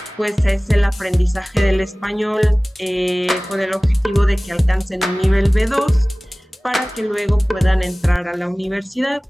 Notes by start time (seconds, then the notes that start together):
0.06 closed hi-hat
0.28 closed hi-hat
0.38 kick
0.49 closed hi-hat
0.70 kick, closed hi-hat
0.92 open hi-hat
1.14 kick, closed hi-hat
1.35 closed hi-hat
1.46 closed hi-hat
1.57 kick, snare
2.43 kick, closed hi-hat
2.65 closed hi-hat
2.76 closed hi-hat
2.86 closed hi-hat
3.08 closed hi-hat
3.29 clap, closed hi-hat
3.37 closed hi-hat
3.44 closed hi-hat
3.51 closed hi-hat
3.73 closed hi-hat
3.83 kick
3.95 closed hi-hat
4.05 cross-stick
4.16 kick, closed hi-hat
4.38 open hi-hat
4.59 kick, closed hi-hat
4.81 closed hi-hat
5.02 clap, closed hi-hat
5.24 kick, closed hi-hat
5.45 kick, closed hi-hat
5.53 closed hi-hat
5.60 closed hi-hat
5.67 closed hi-hat
5.74 cross-stick, closed hi-hat
5.81 closed hi-hat
5.88 kick, closed hi-hat
6.10 closed hi-hat
6.21 closed hi-hat
6.32 closed hi-hat
6.53 closed hi-hat
6.75 clap, closed hi-hat
6.82 closed hi-hat
6.89 closed hi-hat
6.96 closed hi-hat
7.18 closed hi-hat
7.29 kick
7.40 closed hi-hat
7.50 cross-stick
7.61 kick, closed hi-hat
7.83 open hi-hat
8.04 kick, closed hi-hat